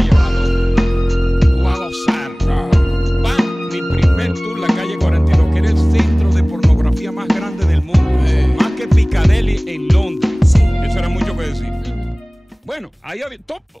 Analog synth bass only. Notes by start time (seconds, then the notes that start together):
0.00 E1
0.12 F1
1.42 C2
2.40 F1
2.73 F1
3.90 F1
4.03 F2
5.01 D#2
6.64 A#1
7.62 D#2
7.94 C2
9.12 G#1
9.25 F#1
10.42 E1
10.55 F1
11.86 A#1
12.84 F1